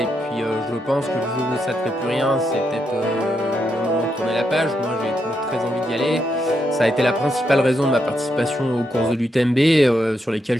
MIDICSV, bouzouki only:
0, 0, Header, 1, 2, 480
1, 0, Start_track
1, 0, Key_signature, 2, "major"
1, 0, Tempo, 329852
1, 61, Time_signature, 6, 3, 24, 8
1, 13277, End_track
2, 0, Start_track
2, 0, Title_t, "Bouzouki"
2, 0, Program_c, 0, 25
2, 67, Note_on_c, 0, 62, 59
2, 1218, Note_off_c, 0, 62, 0
2, 1488, Note_on_c, 0, 66, 70
2, 1739, Note_off_c, 0, 66, 0
2, 1776, Note_on_c, 0, 69, 79
2, 2002, Note_off_c, 0, 69, 0
2, 2020, Note_on_c, 0, 69, 83
2, 2220, Note_off_c, 0, 69, 0
2, 2268, Note_on_c, 0, 66, 75
2, 2482, Note_off_c, 0, 66, 0
2, 2499, Note_on_c, 0, 66, 74
2, 2706, Note_off_c, 0, 66, 0
2, 2724, Note_on_c, 0, 64, 68
2, 2927, Note_off_c, 0, 64, 0
2, 2933, Note_on_c, 0, 62, 63
2, 3181, Note_off_c, 0, 62, 0
2, 3196, Note_on_c, 0, 64, 72
2, 3659, Note_off_c, 0, 64, 0
2, 3664, Note_on_c, 0, 62, 79
2, 4120, Note_off_c, 0, 62, 0
2, 4165, Note_on_c, 0, 59, 70
2, 4372, Note_off_c, 0, 59, 0
2, 4400, Note_on_c, 0, 64, 71
2, 4636, Note_off_c, 0, 64, 0
2, 4665, Note_on_c, 0, 67, 71
2, 4868, Note_off_c, 0, 67, 0
2, 4923, Note_on_c, 0, 67, 69
2, 5112, Note_off_c, 0, 67, 0
2, 5129, Note_on_c, 0, 66, 80
2, 5351, Note_off_c, 0, 66, 0
2, 5369, Note_on_c, 0, 66, 74
2, 5579, Note_off_c, 0, 66, 0
2, 5594, Note_on_c, 0, 64, 77
2, 5801, Note_off_c, 0, 64, 0
2, 5819, Note_on_c, 0, 64, 64
2, 6064, Note_off_c, 0, 64, 0
2, 6071, Note_on_c, 0, 66, 82
2, 6503, Note_off_c, 0, 66, 0
2, 6558, Note_on_c, 0, 67, 78
2, 7007, Note_off_c, 0, 67, 0
2, 7032, Note_on_c, 0, 69, 86
2, 7245, Note_off_c, 0, 69, 0
2, 7275, Note_on_c, 0, 66, 69
2, 7512, Note_off_c, 0, 66, 0
2, 7523, Note_on_c, 0, 69, 80
2, 7736, Note_off_c, 0, 69, 0
2, 7754, Note_on_c, 0, 69, 80
2, 7966, Note_off_c, 0, 69, 0
2, 8016, Note_on_c, 0, 66, 72
2, 8228, Note_off_c, 0, 66, 0
2, 8245, Note_on_c, 0, 66, 74
2, 8457, Note_off_c, 0, 66, 0
2, 8481, Note_on_c, 0, 64, 78
2, 8694, Note_off_c, 0, 64, 0
2, 8700, Note_on_c, 0, 62, 80
2, 8944, Note_off_c, 0, 62, 0
2, 8970, Note_on_c, 0, 64, 81
2, 9438, Note_off_c, 0, 64, 0
2, 9451, Note_on_c, 0, 62, 86
2, 9941, Note_off_c, 0, 62, 0
2, 9942, Note_on_c, 0, 59, 84
2, 10141, Note_off_c, 0, 59, 0
2, 10172, Note_on_c, 0, 67, 85
2, 10401, Note_off_c, 0, 67, 0
2, 10412, Note_on_c, 0, 71, 85
2, 10620, Note_off_c, 0, 71, 0
2, 10647, Note_on_c, 0, 71, 87
2, 10853, Note_off_c, 0, 71, 0
2, 10886, Note_on_c, 0, 67, 87
2, 11118, Note_off_c, 0, 67, 0
2, 11380, Note_on_c, 0, 64, 86
2, 11595, Note_off_c, 0, 64, 0
2, 11601, Note_on_c, 0, 62, 66
2, 12743, Note_off_c, 0, 62, 0
2, 13019, Note_on_c, 0, 52, 73
2, 13267, Note_off_c, 0, 52, 0
2, 13277, End_track
0, 0, End_of_file